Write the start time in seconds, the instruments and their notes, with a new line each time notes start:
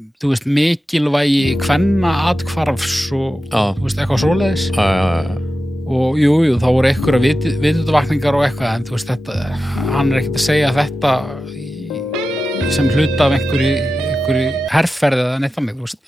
1.38 tine electric piano G3 C4
1.44 fretless electric bass F1, tine electric piano D#4 F4
1.50 tine electric piano A#4
3.77 fretless electric bass G1
4.17 tine electric piano G3 C4
4.23 fretless electric bass F1, tine electric piano D#4 F4
4.29 tine electric piano A4
4.35 tine electric piano A#4
6.56 fretless electric bass F1
6.97 tine electric piano G#3 C#4
7.02 fretless electric bass G#1, tine electric piano D#4 F#4
7.08 tine electric piano A#4
9.34 fretless electric bass F#1
9.76 tine electric piano G#3 C#4
9.81 fretless electric bass G#1, tine electric piano D#4 F#4
9.88 tine electric piano G#4
9.94 tine electric piano A#4
11.90 tine electric piano D#4 C5
12.13 fretless electric bass F#1, tine electric piano F4 C#5, lead electric guitar A#4
12.37 tine electric piano F#4 D#5
12.54 tine electric piano G3 C4
12.60 fretless electric bass F1, tine electric piano D#4 F4, lead electric guitar C5
12.66 tine electric piano A#4
13.54 lead electric guitar D5
14.00 lead electric guitar D#5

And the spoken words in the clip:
þú veist mikilvægi kvenna atkvarfs og Já. þú veist eitthvað svoleiðis. Já, já, og jú, jú, þá voru einhverja vitundavakningar og eitthvað, en þú veist þetta hann er ekkert að segja þetta í, sem hluta af einhverju herrferði eða neitt þannig, þú veist.